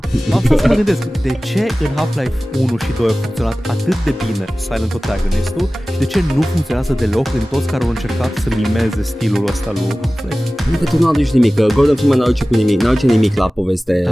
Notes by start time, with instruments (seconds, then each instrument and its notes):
0.04 sub bass A#1, clean electric guitar A#3, tine electric piano C4 C#4 F4 A#4 C5, kick, crash, shaker
0.19 closed hi-hat, shaker
0.31 sub bass A#2, muted clean electric guitar stroke, open hi-hat, tambourine, shaker
0.46 clean electric guitar C4, closed hi-hat, shaker
0.59 sub bass F1, tine electric piano C4 C#4 F4 A#4 C5, clean electric guitar C#4, kick, snare, clap, tambourine, shaker
0.74 muted clean electric guitar stroke, closed hi-hat, shaker
0.87 sub bass A#2, tine electric piano C4 C#4 F4 A#4 C5, open hi-hat, shaker
1.02 clean electric guitar A#3, closed hi-hat, shaker
1.15 sub bass A#1, muted clean electric guitar stroke, kick, tambourine, shaker
1.29 sub bass A#1, clean electric guitar C4, closed hi-hat, shaker
1.42 sub bass A#2, tine electric piano C4 C#4 F4 A#4 C5, clean electric guitar C#4, open hi-hat, tambourine, shaker
1.57 closed hi-hat, shaker
1.70 sub bass A#1, muted clean electric guitar stroke, kick, snare, clap, tambourine, shaker
1.85 tine electric piano C4 C#4 F4 A#4 C5, clean electric guitar D#4, closed hi-hat, shaker
1.98 sub bass A#2, clean electric guitar F4, clap, open hi-hat, tambourine, shaker
2.13 closed hi-hat, shaker
2.26 sub bass G#1, clean electric guitar G#3, tine electric piano C4 D#4 G#4 A#4 C5, kick, shaker
2.41 closed hi-hat, shaker
2.54 sub bass G#2, muted clean electric guitar stroke, open hi-hat, tambourine, shaker
2.69 clean electric guitar A#3, closed hi-hat, shaker
2.81 sub bass D#2, tine electric piano C4 D#4 G#4 A#4 C5, clean electric guitar C4, kick, snare, clap, tambourine, shaker
2.96 muted clean electric guitar stroke, closed hi-hat, shaker
3.09 sub bass G#2, tine electric piano C4 D#4 G#4 A#4 C5, open hi-hat, shaker
3.24 clean electric guitar G#3, closed hi-hat, shaker
3.37 sub bass G#1, muted clean electric guitar stroke, kick, tambourine, shaker
3.52 sub bass G#1, clean electric guitar A#3, closed hi-hat, shaker
3.65 sub bass G#2, tine electric piano C4 D#4 G#4 A#4 C5, clean electric guitar C4, open hi-hat, tambourine, shaker
3.80 closed hi-hat, shaker
3.93 sub bass G#1, muted clean electric guitar stroke, kick, snare, clap, tambourine, shaker
4.07 tine electric piano C4 D#4 G#4 A#4 C5, clean electric guitar D#4, closed hi-hat, shaker
4.21 sub bass G#2, clean electric guitar F4, clap, open hi-hat, tambourine, shaker
4.35 closed hi-hat, shaker
4.48 sub bass F1, tine electric piano C4 F4 G4 G#4 C5, clean electric guitar F4, kick, tambourine, shaker
4.63 closed hi-hat, shaker
4.76 sub bass F2, muted clean electric guitar stroke, open hi-hat, tambourine, shaker
4.91 clean electric guitar A#3, closed hi-hat, shaker
5.04 sub bass C2, tine electric piano C4 F4 G4 G#4 C5, clean electric guitar C4, kick, snare, clap, tambourine, shaker
5.19 muted clean electric guitar stroke, closed hi-hat, shaker
5.31 sub bass F2, tine electric piano C4 F4 G4 G#4 C5, open hi-hat, shaker
5.46 clean electric guitar G#3, closed hi-hat, shaker
5.59 sub bass F1, muted clean electric guitar stroke, kick, tambourine, shaker
5.74 sub bass F1, clean electric guitar A#3, closed hi-hat, shaker
5.87 sub bass F2, tine electric piano C4 F4 G4 G#4 C5, clean electric guitar C4, open hi-hat, tambourine, shaker
6.02 closed hi-hat, shaker
6.15 sub bass F1, muted clean electric guitar stroke, kick, snare, clap, tambourine, shaker
6.30 tine electric piano C4 F4 G4 G#4 C5, clean electric guitar D#4, closed hi-hat, shaker
6.43 sub bass F2, clean electric guitar F4, clap, open hi-hat, tambourine, shaker
6.57 closed hi-hat, shaker
6.70 sub bass F1, tine electric piano C4 F4 G4 G#4 D#5, clean electric guitar F4, kick, tambourine, shaker
6.85 closed hi-hat, shaker
6.98 sub bass F2, muted clean electric guitar stroke, open hi-hat, tambourine, shaker
7.13 clean electric guitar A#3, closed hi-hat, shaker
7.26 sub bass C2, tine electric piano C4 F4 G4 G#4 C5, clean electric guitar C4, kick, snare, clap, tambourine, shaker
7.41 muted clean electric guitar stroke, closed hi-hat, shaker
7.54 sub bass F2, tine electric piano C4 F4 G4 G#4 C5, open hi-hat, tambourine, shaker
7.69 clean electric guitar G#3, closed hi-hat, shaker
7.82 sub bass F1, muted clean electric guitar stroke, kick, snare, tambourine, shaker
7.96 sub bass F1, clean electric guitar A#3, snare, closed hi-hat, shaker
8.09 sub bass F2, tine electric piano C4 F4 G4 G#4 C5, clean electric guitar C4, snare, open hi-hat, tambourine, shaker
8.24 snare, closed hi-hat, shaker
8.37 sub bass F1, muted clean electric guitar stroke, kick, snare, tambourine, shaker
8.52 tine electric piano C4 F4 G4 G#4 C5, clean electric guitar D#4, snare, closed hi-hat, shaker
8.65 sub bass F2, clean electric guitar F4, snare, open hi-hat, tambourine, shaker
8.80 snare, closed hi-hat, shaker
8.93 sub bass A#1, clean electric guitar A#3, tine electric piano C4 C#4 F4 A#4 C5, kick, tambourine, shaker
9.08 closed hi-hat, shaker
9.21 sub bass A#2, muted clean electric guitar stroke, open hi-hat, tambourine, shaker
9.36 clean electric guitar C4, closed hi-hat, shaker
9.48 sub bass F1, tine electric piano C4 C#4 F4 A#4 C5, clean electric guitar C#4, kick, snare, clap, tambourine, shaker
9.63 muted clean electric guitar stroke, closed hi-hat, shaker
9.76 sub bass A#2, tine electric piano C4 C#4 F4 A#4 D#5, open hi-hat, shaker
9.91 clean electric guitar A#3, closed hi-hat, shaker
10.04 sub bass A#1, muted clean electric guitar stroke, kick, tambourine, shaker
10.18 sub bass A#1, clean electric guitar C4, closed hi-hat, shaker
10.31 sub bass A#2, tine electric piano C4 C#4 F4 A#4 C5, clean electric guitar C#4, open hi-hat, tambourine, shaker
10.46 closed hi-hat, shaker
10.59 sub bass A#1, muted clean electric guitar stroke, kick, snare, clap, tambourine, shaker
10.74 tine electric piano C4 C#4 F4 A#4 C#5, clean electric guitar D#4, closed hi-hat, shaker
10.87 sub bass A#2, clean electric guitar F4, clap, open hi-hat, tambourine, shaker
11.02 closed hi-hat, shaker
11.15 sub bass G#1, clean electric guitar G#3, tine electric piano C4 D#4 G#4 A#4 C5, kick, tambourine, shaker
11.30 closed hi-hat, shaker
11.43 sub bass G#2, muted clean electric guitar stroke, open hi-hat, tambourine, shaker
11.58 clean electric guitar A#3, closed hi-hat, shaker
11.70 sub bass D#2, tine electric piano C4 D#4 G#4 A#4 C5, clean electric guitar C4, kick, snare, clap, tambourine, shaker
11.85 muted clean electric guitar stroke, closed hi-hat, shaker
11.98 sub bass G#2, tine electric piano C4 D#4 G#4 A#4 C5, open hi-hat, shaker
12.13 clean electric guitar G#3, closed hi-hat, shaker
12.26 sub bass G#1, muted clean electric guitar stroke, kick, tambourine, shaker
12.41 sub bass G#1, clean electric guitar A#3, closed hi-hat, shaker
12.53 sub bass G#2, tine electric piano C4 D#4 G#4 A#4 C5, clean electric guitar C4, open hi-hat, tambourine, shaker
12.68 closed hi-hat, shaker
12.81 sub bass G#1, muted clean electric guitar stroke, kick, snare, clap, tambourine, shaker
12.96 tine electric piano C4 D#4 G#4 A#4 C5, clean electric guitar D#4, closed hi-hat, shaker
13.09 sub bass G#2, clean electric guitar F4, clap, open hi-hat, tambourine, shaker
13.24 closed hi-hat, shaker
13.37 sub bass F1, tine electric piano C4 F4 G4 G#4 C5, clean electric guitar F4, kick, shaker